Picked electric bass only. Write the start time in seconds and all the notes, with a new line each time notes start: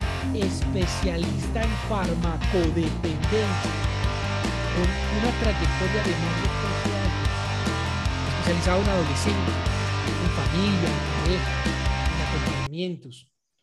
0.01 F1
0.22 F1
0.42 F1
0.62 F1
0.82 F1
1.02 C2
1.23 F1
1.44 C2
1.63 A#1
1.83 A#1
2.03 A#1
2.24 A#1
2.44 A#1
2.64 F2
2.84 A#1
3.03 F1
3.24 G1
3.64 G1
3.84 G1
4.04 G1
4.24 G1
4.45 A#1
4.84 C2
5.24 C2
5.45 C2
5.65 C2
5.84 C2
6.04 A1
6.45 G1
6.85 G1
7.05 G1
7.25 G1
7.45 G1
7.65 E1
8.05 F1
8.45 F1
8.66 F1
8.86 F1
9.06 F1
9.25 F1
9.66 G1
10.06 G1
10.26 G1
10.46 G1
10.65 G1
10.85 D2
11.26 C2
11.65 C2
11.86 C2
12.05 C2
12.26 C2
12.47 F1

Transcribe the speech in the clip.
especialista en farmacodependencia, con una trayectoria de más de 13 años, especializado en adolescentes, en familia, en pareja, en acompañamientos,